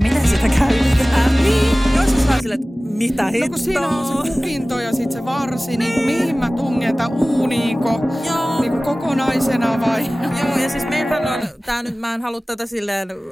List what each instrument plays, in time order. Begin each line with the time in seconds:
Already playing: detuned saw bass D#2, string section C#3 F3 A#3 D#4, distorted electric guitar C#4
0.01 kick
0.11 snare, ride
0.24 distorted electric guitar A#3, kick, high conga
0.35 detuned saw bass A#1, distorted electric guitar C#4, ride
0.48 snare
0.57 kick, ride, high conga
0.70 distorted electric guitar C#4, snare
0.81 detuned saw bass C#2, snare, open hi-hat
0.93 distorted electric guitar A#3, kick, high conga
1.03 snare, ride
1.16 snare
1.26 snare, open hi-hat, high conga
1.39 distorted electric guitar A#3, snare, open hi-hat, low conga
1.49 distorted electric guitar F4, snare, open hi-hat
1.61 snare, open hi-hat
1.72 detuned saw bass F1, snare, open hi-hat, high conga
1.84 snare, open hi-hat
1.95 snare, open hi-hat
2.07 snare, open hi-hat, high conga
2.17 detuned saw bass A#1, snare, open hi-hat
2.30 distorted electric guitar A#3, snare, open hi-hat
2.40 string section C#3 F3 A#3 F4, distorted electric guitar A#3, ride, downlifter, high conga
2.53 distorted electric guitar C#4, snare
2.63 ride, muted conga
2.76 high conga
2.86 open hi-hat
2.99 distorted electric guitar A#3
3.09 distorted electric guitar G#4, snare, ride, muted conga, high conga
3.21 distorted electric guitar G#3, snare
3.32 distorted electric guitar C#4, ride
3.45 ride, muted conga
3.56 ride, high conga
3.78 ride
3.91 distorted electric guitar A#3, muted conga, high conga
4.01 distorted electric guitar C#4, ride
4.14 snare
4.24 ride, muted conga, high conga
4.36 distorted electric guitar C#4, snare
4.46 ride
4.59 distorted electric guitar A#3, ride, high conga
4.70 ride, muted conga
4.93 snare, ride, high conga
5.05 distorted electric guitar A#3, snare, muted conga
5.15 distorted electric guitar F4, ride
5.38 ride, high conga
5.50 muted conga
5.61 ride
5.73 high conga
5.84 ride, muted conga
5.96 distorted electric guitar A#3, snare
6.07 distorted electric guitar A#3, string section D#4, ride, high conga
6.19 distorted electric guitar C#4, snare
6.30 ride, muted conga
6.43 high conga
6.53 open hi-hat
6.65 distorted electric guitar A#3, muted conga
6.75 distorted electric guitar G#4, snare, ride, high conga
6.88 distorted electric guitar G#3, snare
6.98 distorted electric guitar C#4, ride
7.12 ride, muted conga
7.21 snare, open hi-hat, high conga
7.27 snare, open hi-hat
7.34 snare, open hi-hat
7.39 snare, open hi-hat
7.44 ride, muted conga
7.57 distorted electric guitar A#3, high conga
7.67 distorted electric guitar C#4, ride
7.80 snare
7.90 ride, muted conga, high conga
8.02 distorted electric guitar C#4, snare
8.14 ride
8.25 distorted electric guitar A#3, ride, muted conga, high conga
8.35 ride
8.58 snare, ride, high conga
8.71 distorted electric guitar A#3, snare, muted conga
8.82 distorted electric guitar F4, ride
9.05 ride, muted conga, high conga
9.27 snare, open hi-hat
9.34 snare, open hi-hat
9.40 snare, open hi-hat, high conga
9.46 snare, open hi-hat
9.50 snare, ride, muted conga
9.63 distorted electric guitar G#3, snare
9.73 distorted electric guitar A#3, string section F4, ride, high conga
9.86 distorted electric guitar A#3, snare
9.97 ride, muted conga
10.08 high conga
10.20 open hi-hat
10.32 distorted electric guitar A#3
10.42 distorted electric guitar G#4, snare, ride, muted conga, high conga
10.55 distorted electric guitar G#3, snare
10.65 distorted electric guitar C#4, ride
10.77 ride, muted conga
10.88 ride, high conga
11.11 synth pluck D#5, ride
11.23 distorted electric guitar A#3, synth pluck D#5, muted conga, high conga
11.34 distorted electric guitar C#4, ride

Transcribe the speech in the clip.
miten sitä käytetään? Niin. Niin olisi se vähän silleen, että mitä hittoa? No kun siinä on se kukinto ja sitten se varsi, niin. kuin mihin mä tungetan uuniinko, Joo. niin kuin kokonaisena vai? Joo, ja siis meillähän on, tää nyt, mä en halua tätä silleen